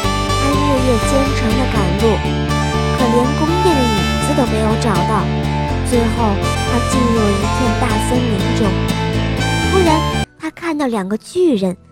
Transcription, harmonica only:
0.04 0.27 D5 medium
0.29 0.54 D5 loud
0.52 0.76 C5 medium
0.77 1.71 D5 medium
2.50 2.65 D5 medium
2.63 2.76 G5 medium
2.74 2.98 D5 medium
2.99 3.23 C5 medium
3.24 3.51 D5 medium
3.49 4.92 A4 loud
6.43 6.55 D5 medium
6.56 6.70 G5 medium
6.69 6.94 D5 medium
6.93 7.20 C5 loud
7.18 7.42 D5 medium
7.43 7.90 F4 medium
9.40 9.87 G5 loud
9.88 10.15 C6 medium
10.13 10.24 G5 loud

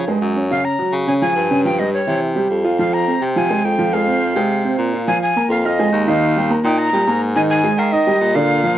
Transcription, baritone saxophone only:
0.07 0.20 G2 medium
0.21 0.61 F#2 medium
0.92 1.33 C#3 medium
1.35 2.02 G2 medium
2.07 2.47 C3 medium
2.50 3.16 F2 medium
3.21 3.61 C3 medium
3.64 4.30 F2 medium
4.35 4.75 C3 medium
4.78 5.18 A#2 medium
5.49 5.89 F2 medium
5.92 6.58 D#2 medium
6.63 6.90 A#2 medium
6.92 7.05 A#2 medium
7.06 7.72 G#2 medium
7.78 8.17 D#3 medium
8.20 8.77 A#2 medium

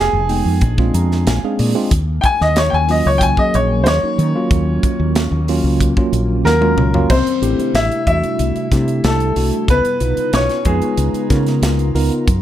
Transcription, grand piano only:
0.00 1.88 G#4 loud
2.21 2.25 G5 medium
2.25 2.40 G#5 loud
2.42 2.56 D#5 medium
2.58 2.72 C#5 medium
2.70 2.74 G5 medium
2.74 2.88 G#5 medium
2.91 3.05 D#5 medium
3.07 3.21 C#5 medium
3.18 3.22 G5 medium
3.23 3.37 G#5 loud
3.39 3.53 D#5 medium
3.55 3.86 C#5 medium
3.84 3.87 C5 medium
3.88 5.77 C#5 loud
6.45 7.12 A#4 medium
7.10 7.77 C5 medium
7.75 8.06 E5 loud
8.07 9.07 E5 loud
9.05 9.71 A4 medium
9.70 10.36 B4 medium
10.34 10.64 C#5 medium
10.66 11.91 G#4 medium

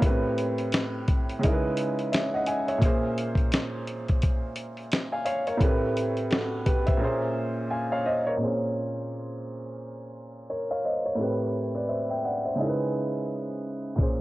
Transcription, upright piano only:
0.00 1.38 A2 medium
0.00 1.39 A3 medium
0.00 0.10 B3 soft
0.00 0.22 A#4 medium
0.00 0.22 C#5 medium
0.04 1.40 G4 medium
0.04 1.41 B4 medium
0.09 1.43 C4 medium
1.39 2.77 C#3 medium
1.39 2.78 G#3 medium
1.39 2.79 D#4 medium
1.45 2.80 E4 medium
1.45 1.52 A#4 medium
1.53 2.84 B4 medium
2.12 2.32 C#5 medium
2.12 2.32 E5 medium
2.34 2.47 D#5 medium
2.34 2.47 F#5 medium
2.47 2.66 E5 medium
2.47 2.67 G#5 medium
2.68 3.01 C#5 medium
2.68 3.01 E5 medium
2.78 5.55 A#2 medium
2.78 5.56 A#3 medium
2.78 5.57 C#4 medium
2.84 5.58 G#4 medium
2.84 4.55 C5 medium
5.12 5.24 F5 medium
5.12 5.25 G#5 medium
5.25 5.46 C#5 medium
5.25 5.46 F5 medium
5.47 5.80 A#4 medium
5.47 5.80 C#5 medium
5.57 6.96 A2 medium
5.57 6.97 A3 medium
5.57 6.98 C4 medium
5.63 6.30 G4 medium
5.63 6.31 B4 medium
6.31 6.64 F#4 soft
6.31 6.64 A4 medium
6.66 6.86 G4 medium
6.66 6.86 B4 medium
6.87 7.03 C5 medium
6.87 7.20 E5 medium
6.97 8.36 A#2 medium
6.97 8.36 A#3 medium
6.97 8.37 C#4 medium
7.02 8.38 G#4 medium
7.02 7.71 C5 medium
7.70 7.90 F5 medium
7.70 7.90 G#5 medium
7.92 8.05 C#5 medium
7.92 8.05 F5 medium
8.06 8.25 C5 medium
8.06 8.25 D#5 medium
8.27 8.60 A#4 medium
8.27 8.60 C#5 medium
8.37 11.14 A#2 medium
8.37 11.15 A#3 medium
8.37 8.48 C4 soft
8.43 11.16 G#4 medium
8.43 10.48 C5 medium
8.48 11.19 C#4 medium
10.50 10.70 A#4 soft
10.50 10.69 C#5 medium
10.71 10.84 C#5 medium
10.71 10.84 F5 medium
10.85 11.05 C5 medium
10.85 11.04 D#5 medium
11.06 11.39 A#4 soft
11.06 11.39 C#5 medium
11.15 12.54 A2 medium
11.15 12.55 A3 medium
11.15 12.56 C4 medium
11.21 12.57 G4 medium
11.21 11.55 B4 medium
11.75 11.88 B4 medium
11.75 11.88 D5 medium
11.89 12.09 C5 medium
11.89 12.09 E5 medium
12.10 12.23 E5 medium
12.10 12.23 G5 medium
12.24 12.44 D5 medium
12.24 12.44 F#5 medium
12.45 12.78 C5 medium
12.45 12.78 E5 medium
12.55 13.94 C#3 medium
12.55 13.95 G#3 medium
12.55 13.96 D#4 medium
12.60 13.96 E4 medium
12.60 12.68 A#4 medium
12.69 14.01 B4 medium
13.95 14.20 A#2 medium
13.95 14.20 A#3 medium
13.95 14.20 C#4 medium
14.01 14.20 G#4 medium
14.01 14.20 C5 medium

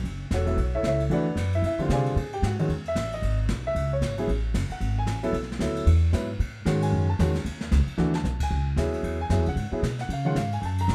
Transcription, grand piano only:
0.34 0.72 F#4 medium
0.34 0.45 A4 medium
0.34 0.72 C#5 medium
0.34 0.72 F#5 medium
0.46 0.56 F#3 medium
0.46 0.56 B3 medium
0.46 0.57 E4 medium
0.46 0.57 A4 medium
0.75 0.85 E4 medium
0.75 0.85 A4 medium
0.75 0.85 C#5 medium
0.75 0.85 E5 medium
0.87 1.01 E4 medium
0.87 1.01 A4 medium
0.87 1.01 C#5 medium
0.87 1.01 E5 medium
1.10 1.24 E3 medium
1.10 1.25 A3 medium
1.10 1.25 D4 medium
1.10 1.25 F#4 medium
1.10 1.51 B4 medium
1.10 1.52 D5 medium
1.10 1.51 F#5 medium
1.55 1.65 E4 medium
1.55 1.64 E5 medium
1.66 1.80 E4 medium
1.66 1.80 E5 medium
1.79 2.14 D3 medium
1.79 2.14 G3 medium
1.79 2.15 C4 medium
1.79 2.15 F4 medium
1.92 2.31 G#4 medium
1.92 2.16 D5 medium
1.92 2.16 F5 medium
1.92 2.31 G#5 medium
2.34 2.43 G4 medium
2.34 2.43 G5 medium
2.46 2.55 F#4 medium
2.46 2.55 F#5 medium
2.59 2.69 D#3 medium
2.59 2.69 G#3 medium
2.59 2.69 C#4 medium
2.59 2.69 F#4 medium
2.88 3.11 E5 medium
3.14 3.37 D#5 medium
3.67 3.90 E5 medium
3.93 4.17 C#5 medium
4.18 4.27 F#3 medium
4.18 4.28 B3 medium
4.18 4.28 E4 medium
4.18 4.28 G#4 medium
4.72 4.96 F#5 medium
4.98 5.32 G#5 medium
5.23 5.33 F#3 medium
5.23 5.33 B3 medium
5.23 5.33 E4 medium
5.23 5.34 A4 medium
5.60 5.87 F#3 medium
5.60 5.87 B3 medium
5.60 5.87 E4 medium
5.60 5.88 A4 medium
6.12 6.27 F#3 medium
6.12 6.27 B3 medium
6.12 6.28 E4 medium
6.12 6.28 B4 medium
6.66 7.05 D#3 medium
6.66 7.05 G#3 medium
6.66 7.05 C#4 medium
6.66 7.05 F#4 medium
6.82 7.07 G#5 medium
7.10 7.43 A5 medium
7.20 7.34 D#3 medium
7.20 7.34 G#3 medium
7.20 7.34 C#4 medium
7.20 7.34 F#4 medium
7.98 8.12 E3 medium
7.98 8.12 A3 medium
7.98 8.12 D4 medium
7.98 8.13 F#4 medium
8.15 8.39 A5 medium
8.43 8.66 G#5 medium
8.77 9.16 F#3 medium
8.77 9.16 B3 medium
8.77 9.17 E4 medium
8.77 9.17 G#4 medium
9.21 9.45 G#5 medium
9.30 9.45 F#3 medium
9.30 9.45 B3 medium
9.30 9.45 E4 medium
9.30 9.45 G#4 medium
9.48 9.72 F#5 medium
9.72 9.82 F#3 medium
9.72 9.82 B3 medium
9.72 9.82 E4 medium
9.72 9.82 G#4 medium
10.01 10.10 F#5 medium
10.13 10.27 F5 medium
10.25 10.35 D#3 medium
10.25 10.35 G#3 medium
10.25 10.35 C#4 medium
10.25 10.35 F4 medium
10.25 10.36 F#5 loud
10.37 10.52 F5 medium
10.53 10.59 G#5 medium
10.61 10.63 G#5 medium
10.65 10.79 A5 medium
10.81 10.90 A#5 loud

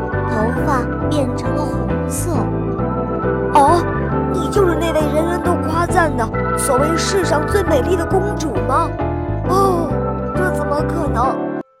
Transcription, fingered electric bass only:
0.13 0.36 G1 medium
0.40 0.54 E2 medium
0.58 1.03 C2 medium
1.02 1.39 G1 medium
1.46 1.68 A1 medium
1.73 1.87 B1 medium
1.90 2.13 E2 medium
2.17 2.32 G#1 medium
2.34 2.72 A1 loud
2.78 3.16 B1 medium
3.23 3.61 B1 medium
3.67 3.90 G1 medium
3.95 4.09 C#2 medium
4.11 4.49 D2 loud
4.56 4.93 C2 medium
5.01 5.38 D2 medium
5.46 5.74 F#2 medium
5.73 5.87 F#1 medium
5.89 6.27 G1 loud
6.33 6.71 B1 medium
6.78 7.16 D2 medium
7.22 7.46 A1 medium
7.50 7.64 D#1 medium
7.66 8.04 E1 medium
8.11 8.49 B1 medium
8.56 8.94 G#1 medium
9.01 9.24 E1 medium
9.28 9.43 G#1 medium
9.45 9.83 A1 loud
9.90 10.28 C2 medium
10.35 10.73 D2 medium
10.79 11.02 C2 medium
11.06 11.21 C#2 medium

